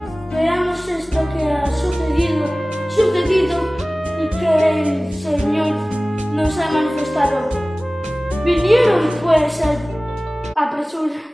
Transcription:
Already playing: nylon-string guitar F3 B3 D#4, tine electric piano D5 F5
0.04 upright bass G1, nylon-string guitar G2, flugelhorn F4
0.30 nylon-string guitar F3 B3 D#4
1.11 upright bass C2, nylon-string guitar C3 D#3 A#3 D4, flugelhorn G4, kick, cross-stick, closed hi-hat, shaker
1.39 flugelhorn G4, closed hi-hat, shaker
1.64 upright bass C2, nylon-string guitar D#3 A#3 D4, flugelhorn A#4, closed hi-hat, shaker
1.92 tine electric piano F4, kick, cross-stick, closed hi-hat, shaker
2.10 tine electric piano A#5
2.18 upright bass G2, nylon-string guitar G2, flugelhorn C5, kick, closed hi-hat, shaker
2.45 nylon-string guitar D#3 A#3 D4, closed hi-hat, shaker
2.72 cross-stick, closed hi-hat, shaker
2.98 nylon-string guitar B3 E4 G#4, kick, closed hi-hat, shaker
3.25 upright bass C#2, nylon-string guitar C#3, flugelhorn B4, kick, closed hi-hat, shaker
3.52 flugelhorn B4, closed hi-hat, shaker
3.78 upright bass F2, flugelhorn D#5, cross-stick, closed hi-hat
4.05 nylon-string guitar A#3 E4 G#4, kick, closed hi-hat, shaker
4.32 upright bass F#2, nylon-string guitar F#3, tine electric piano C5, flugelhorn E5, kick, closed hi-hat, shaker
4.58 nylon-string guitar A#3 E4 G#4, cross-stick, closed hi-hat, shaker
4.85 closed hi-hat, shaker
5.11 kick, closed hi-hat, shaker
5.38 upright bass G#2, nylon-string guitar G#3 C4 D#4 G4, kick, cross-stick, closed hi-hat, shaker
5.42 flugelhorn G#4
5.65 flugelhorn G#4, closed hi-hat, shaker
5.90 upright bass G#2, nylon-string guitar C4 D#4, closed hi-hat, shaker
6.18 kick, cross-stick, closed hi-hat, shaker
6.44 upright bass D#2, nylon-string guitar D#3, flugelhorn G4, kick, closed hi-hat, shaker
6.70 nylon-string guitar C4 D#4 G4, flugelhorn C5, closed hi-hat, shaker
6.97 cross-stick, closed hi-hat, shaker
7.23 nylon-string guitar A#3 D#4 G#4, kick, closed hi-hat, shaker
7.50 upright bass F2, nylon-string guitar F3, flugelhorn G#4, kick, closed hi-hat, shaker
7.77 flugelhorn C5, closed hi-hat, shaker
8.03 upright bass C2, cross-stick, closed hi-hat, shaker
8.30 nylon-string guitar G#3 D4 F#4, flugelhorn D5, kick, closed hi-hat, shaker
8.57 upright bass A#1, nylon-string guitar A#2, tine electric piano A#4, kick, closed hi-hat, shaker
8.76 tine electric piano D5
8.83 nylon-string guitar G#3 D4 F#4, cross-stick, closed hi-hat, shaker
9.10 closed hi-hat, shaker
9.36 kick, closed hi-hat, shaker
9.63 upright bass A#1, nylon-string guitar A#2 F3 A3 D4, kick, cross-stick, closed hi-hat
9.89 tine electric piano G4, flugelhorn A4, closed hi-hat
10.08 tine electric piano C5
10.17 closed hi-hat
10.27 tine electric piano D5
10.43 nylon-string guitar F3 A3 D4, kick, cross-stick, closed hi-hat

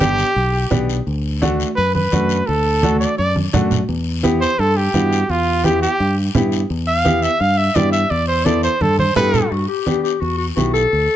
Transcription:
Already playing: fingered electric bass G1
0.00 upright piano B3 D4 G4, trumpet G4, high conga, short guiro
0.18 short guiro
0.36 fingered electric bass B1, long guiro
0.71 fingered electric bass B1, upright piano B3 D4 G4, high conga, low conga, short guiro
0.89 short guiro
1.07 fingered electric bass D2, long guiro
1.42 upright piano A3 D4 F#4, high conga, short guiro
1.60 short guiro
1.76 fingered electric bass F#2, trumpet B4, long guiro
1.95 trumpet B4, high conga
2.12 fingered electric bass F#2, upright piano A3 D4 F#4, high conga, short guiro
2.29 short guiro
2.47 fingered electric bass D2, trumpet A4, long guiro
2.83 upright piano A3 D4 F#4, high conga, short guiro
2.99 trumpet D5, short guiro
3.18 fingered electric bass F#2, trumpet D5, long guiro
3.36 high conga
3.53 fingered electric bass F#2, upright piano A3 D4 F#4, high conga, low conga, short guiro
3.71 low conga, short guiro
3.89 fingered electric bass E2, long guiro
4.23 upright piano B3 E4 G4, high conga, short guiro
4.41 trumpet C5, short guiro
4.59 fingered electric bass G2, trumpet A4, long guiro
4.77 trumpet G4
4.94 fingered electric bass G2, upright piano B3 E4 F#4, high conga, short guiro
5.12 short guiro
5.29 fingered electric bass E2, trumpet F4, long guiro
5.64 upright piano B3 E4 G4, trumpet G4, high conga, short guiro
5.82 trumpet G4, short guiro
6.00 fingered electric bass G2, long guiro
6.35 fingered electric bass G2, upright piano B3 E4 G4, high conga, low conga, short guiro
6.52 short guiro
6.70 fingered electric bass E2, long guiro
6.88 trumpet F5
7.05 upright piano B3 E4 G4, high conga, short guiro
7.22 trumpet E5, short guiro
7.40 fingered electric bass G2, trumpet F5, long guiro
7.58 trumpet E5
7.75 fingered electric bass G2, upright piano B3 E4 G4, trumpet D5, high conga, short guiro
7.92 trumpet E5, short guiro
8.10 fingered electric bass E2, trumpet D5, long guiro
8.28 trumpet C5
8.45 upright piano B3 E4 A4, trumpet D5, high conga, short guiro
8.63 trumpet C5, short guiro
8.81 fingered electric bass G2, trumpet A4, high conga, long guiro
8.99 trumpet C5, high conga
9.16 fingered electric bass G2, upright piano B3 E4 G4, clarinet A4, trumpet B4, low conga, short guiro
9.34 low conga, short guiro
9.51 fingered electric bass G2, clarinet F#4, long guiro
9.68 clarinet G4
9.86 upright piano B3 D4 G4, high conga, short guiro
10.03 clarinet G4, short guiro
10.21 fingered electric bass E2, clarinet F#4, long guiro
10.38 clarinet F#4
10.56 fingered electric bass B1, upright piano B3 E4 G4, clarinet F#4, high conga, short guiro
10.74 clarinet A4, short guiro
10.93 fingered electric bass D2, long guiro

